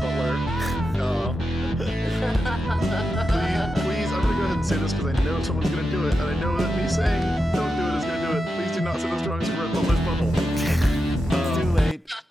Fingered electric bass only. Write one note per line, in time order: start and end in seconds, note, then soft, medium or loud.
0.00 0.43 D2 medium
0.46 0.76 E1 medium
0.77 0.92 E1 medium
0.93 1.23 G1 medium
1.24 1.39 E1 medium
1.39 1.69 E1 medium
1.72 1.86 E1 medium
1.88 2.32 A1 medium
2.35 2.64 E1 medium
2.66 2.81 E1 medium
2.82 3.11 G1 medium
3.13 3.28 E1 medium
3.29 3.59 E1 medium
3.59 3.74 E1 medium
3.76 4.20 D2 medium
4.23 4.53 E1 medium
4.55 4.69 E1 medium
4.70 4.99 G1 medium
5.02 5.17 E1 medium
5.18 5.47 E1 medium
5.49 5.63 E1 medium
5.65 6.08 D2 medium
6.12 6.41 E1 medium
6.43 6.58 E1 medium
6.58 6.88 G1 medium
6.90 7.05 E1 medium
7.06 7.35 E1 medium
7.38 7.52 E1 medium
7.52 7.96 D2 medium
9.90 10.18 E1 medium
10.20 10.34 E1 medium
10.35 10.65 D2 medium
10.67 10.82 E1 medium
10.84 11.13 D2 medium
11.15 11.29 E1 medium
11.30 11.59 E2 medium
11.61 11.75 E1 medium
11.78 11.91 E1 medium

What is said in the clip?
Butler. Uh, please, please, I'm going to go ahead and say this because I know someone's going to do it, and I know that me saying don't do it is going to do it. Please do not send us drawings of Rhett Butler's butthole. it's too late.